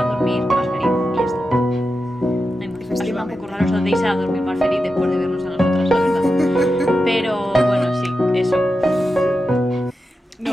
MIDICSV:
0, 0, Header, 1, 2, 480
1, 0, Start_track
1, 0, Key_signature, 6, "major"
1, 0, Tempo, 655738
1, 1107, Time_signature, 3, 2, 24, 8
1, 1107, Tempo, 687285
1, 3507, Tempo, 638298
1, 4947, Tempo, 660793
1, 7161, End_track
2, 0, Start_track
2, 0, Title_t, "Grand piano"
2, 0, Program_c, 0, 0
2, 0, Control_c, 0, 64, 127
2, 0, Note_on_c, 0, 47, 65
2, 0, Note_on_c, 0, 71, 74
2, 0, Note_on_c, 0, 75, 78
2, 0, Note_on_c, 0, 83, 101
2, 0, Note_on_c, 0, 87, 96
2, 129, Note_off_c, 0, 47, 0
2, 147, Note_on_c, 0, 59, 47
2, 149, Note_on_c, 0, 63, 49
2, 151, Note_on_c, 0, 54, 46
2, 354, Note_off_c, 0, 75, 0
2, 367, Note_on_c, 0, 85, 88
2, 377, Note_on_c, 0, 73, 65
2, 378, Note_off_c, 0, 87, 0
2, 588, Note_off_c, 0, 59, 0
2, 589, Note_off_c, 0, 63, 0
2, 590, Note_off_c, 0, 54, 0
2, 598, Note_off_c, 0, 73, 0
2, 608, Note_off_c, 0, 83, 0
2, 608, Note_on_c, 0, 83, 74
2, 610, Note_off_c, 0, 85, 0
2, 613, Note_on_c, 0, 54, 41
2, 614, Note_on_c, 0, 59, 42
2, 618, Note_off_c, 0, 71, 0
2, 618, Note_on_c, 0, 63, 45
2, 618, Note_on_c, 0, 71, 56
2, 843, Note_off_c, 0, 71, 0
2, 855, Note_off_c, 0, 83, 0
2, 859, Note_on_c, 0, 82, 70
2, 874, Note_on_c, 0, 70, 56
2, 1077, Note_off_c, 0, 54, 0
2, 1077, Note_off_c, 0, 59, 0
2, 1079, Note_off_c, 0, 63, 0
2, 1098, Note_off_c, 0, 70, 0
2, 1107, Note_off_c, 0, 82, 0
2, 1108, Note_on_c, 0, 83, 70
2, 1110, Note_on_c, 0, 47, 52
2, 1112, Note_on_c, 0, 71, 53
2, 1120, Control_c, 0, 64, 0
2, 1233, Control_c, 0, 64, 127
2, 1576, Note_off_c, 0, 47, 0
2, 1597, Note_on_c, 0, 54, 36
2, 1603, Note_on_c, 0, 59, 35
2, 1603, Note_on_c, 0, 63, 40
2, 2045, Note_off_c, 0, 71, 0
2, 2047, Note_off_c, 0, 54, 0
2, 2050, Note_off_c, 0, 59, 0
2, 2050, Note_off_c, 0, 63, 0
2, 2071, Note_off_c, 0, 83, 0
2, 2079, Note_on_c, 0, 54, 29
2, 2086, Note_on_c, 0, 59, 33
2, 2086, Note_on_c, 0, 63, 33
2, 2525, Note_off_c, 0, 54, 0
2, 2529, Note_off_c, 0, 59, 0
2, 2529, Note_off_c, 0, 63, 0
2, 2561, Control_c, 0, 64, 0
2, 2565, Note_on_c, 0, 42, 58
2, 2668, Control_c, 0, 64, 127
2, 2792, Note_on_c, 0, 70, 85
2, 3022, Note_off_c, 0, 42, 0
2, 3042, Note_on_c, 0, 54, 42
2, 3045, Note_on_c, 0, 61, 42
2, 3048, Note_on_c, 0, 66, 46
2, 3272, Note_on_c, 0, 75, 87
2, 3279, Note_off_c, 0, 70, 0
2, 3486, Note_off_c, 0, 54, 0
2, 3488, Note_off_c, 0, 61, 0
2, 3489, Note_off_c, 0, 66, 0
2, 3515, Note_on_c, 0, 54, 44
2, 3519, Note_on_c, 0, 61, 45
2, 3519, Note_on_c, 0, 66, 45
2, 3962, Note_off_c, 0, 54, 0
2, 3964, Note_off_c, 0, 61, 0
2, 3964, Note_off_c, 0, 66, 0
2, 3987, Note_off_c, 0, 75, 0
2, 3992, Note_on_c, 0, 42, 65
2, 3992, Note_on_c, 0, 73, 84
2, 4000, Control_c, 0, 64, 0
2, 4110, Control_c, 0, 64, 127
2, 4230, Note_on_c, 0, 70, 96
2, 4232, Note_off_c, 0, 73, 0
2, 4458, Note_off_c, 0, 42, 0
2, 4474, Note_on_c, 0, 54, 48
2, 4480, Note_on_c, 0, 61, 52
2, 4487, Note_on_c, 0, 66, 56
2, 4709, Note_off_c, 0, 70, 0
2, 4714, Note_on_c, 0, 71, 83
2, 4919, Note_off_c, 0, 54, 0
2, 4922, Note_off_c, 0, 61, 0
2, 4925, Note_off_c, 0, 66, 0
2, 4950, Note_off_c, 0, 71, 0
2, 4956, Note_on_c, 0, 70, 79
2, 4962, Note_on_c, 0, 54, 46
2, 4966, Note_on_c, 0, 61, 46
2, 4967, Note_on_c, 0, 66, 51
2, 5412, Note_off_c, 0, 54, 0
2, 5414, Note_off_c, 0, 61, 0
2, 5415, Note_off_c, 0, 66, 0
2, 5438, Note_off_c, 0, 70, 0
2, 5446, Note_on_c, 0, 75, 112
2, 5449, Control_c, 0, 64, 0
2, 5450, Note_on_c, 0, 47, 70
2, 5584, Control_c, 0, 64, 127
2, 5897, Note_off_c, 0, 47, 0
2, 5911, Note_on_c, 0, 54, 45
2, 5915, Note_on_c, 0, 66, 50
2, 5916, Note_on_c, 0, 63, 43
2, 6144, Note_off_c, 0, 75, 0
2, 6152, Note_on_c, 0, 73, 78
2, 6350, Note_off_c, 0, 54, 0
2, 6352, Note_off_c, 0, 66, 0
2, 6353, Note_off_c, 0, 63, 0
2, 6378, Note_on_c, 0, 75, 82
2, 6382, Note_off_c, 0, 73, 0
2, 6388, Note_on_c, 0, 54, 37
2, 6389, Note_on_c, 0, 63, 39
2, 6389, Note_on_c, 0, 66, 40
2, 6615, Note_off_c, 0, 75, 0
2, 6615, Note_on_c, 0, 73, 76
2, 6835, Note_off_c, 0, 54, 0
2, 6836, Note_off_c, 0, 63, 0
2, 6836, Note_off_c, 0, 66, 0
2, 6852, Note_on_c, 0, 71, 68
2, 6854, Note_on_c, 0, 47, 53
2, 6859, Note_off_c, 0, 73, 0
2, 6873, Control_c, 0, 64, 0
2, 6996, Control_c, 0, 64, 127
2, 7161, Note_off_c, 0, 47, 0
2, 7161, Note_off_c, 0, 71, 0
2, 7161, End_track
0, 0, End_of_file